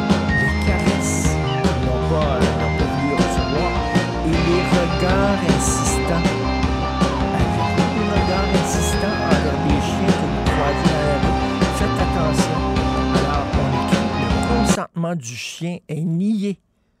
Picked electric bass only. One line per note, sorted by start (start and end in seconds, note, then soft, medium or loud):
0.10 0.39 F2 medium
0.48 0.77 D#2 loud
0.86 1.01 F2 loud
1.06 1.20 F2 medium
1.25 1.39 D#2 medium
1.43 1.58 C3 medium
1.63 1.78 D#2 medium
1.83 1.97 C2 medium
2.01 2.30 D#2 loud
2.40 2.55 D#2 loud
2.59 2.74 D#2 medium
2.79 3.08 F1 medium
3.17 3.46 A1 loud
3.55 3.84 A#1 medium
3.94 4.09 A#2 medium
4.13 4.28 A#1 medium
4.33 4.67 C2 medium
4.71 4.88 C2 medium
4.90 5.07 C2 medium
5.09 5.27 C2 medium
5.28 5.46 G2 medium
5.48 5.65 C2 loud
5.67 5.84 A#2 medium
5.86 6.03 C2 medium
6.06 6.23 C2 loud
6.25 6.42 A#2 medium
6.44 6.61 C2 medium
6.63 6.80 C2 medium
6.83 7.00 C2 loud
7.02 7.19 C2 loud
7.20 7.37 G2 medium
7.39 7.74 F1 medium
7.78 7.95 F1 medium
7.97 8.14 F1 medium
8.16 8.33 F1 loud
8.36 8.53 C2 medium
8.55 8.72 F1 loud
8.74 8.91 D#2 medium
8.93 9.10 F1 medium
9.12 9.29 F1 loud
9.31 9.48 D#2 medium
9.50 9.68 F1 medium
9.69 9.87 F1 medium
9.89 10.06 F1 loud
10.08 10.25 F1 loud
10.27 10.44 A#1 medium
10.46 10.81 C2 medium
10.85 11.02 C2 medium
11.03 11.21 C2 medium
11.23 11.40 C2 loud
11.41 11.59 G2 medium
11.61 11.78 C2 loud
11.80 11.97 A#2 medium
11.99 12.17 C2 medium
12.18 12.36 C2 medium
12.38 12.55 A#2 medium
12.57 12.74 C2 medium
12.76 12.94 C2 medium
12.95 13.12 C2 medium
13.14 13.32 C2 medium
13.34 13.51 G2 medium
13.53 13.87 F1 medium
13.91 14.09 F1 loud
14.11 14.28 F1 medium
14.30 14.47 F1 loud
14.49 14.66 C2 loud
14.67 14.75 F1 loud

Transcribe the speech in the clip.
Les caresses qu'ils n'ont pas, euh, n'ont pas voulu recevoir et les regards insistants. Avez-vous des regards insistants envers les chiens que vous croisez dans la rue? Faites attention. Alors, on écrit le consentement du chien est nié,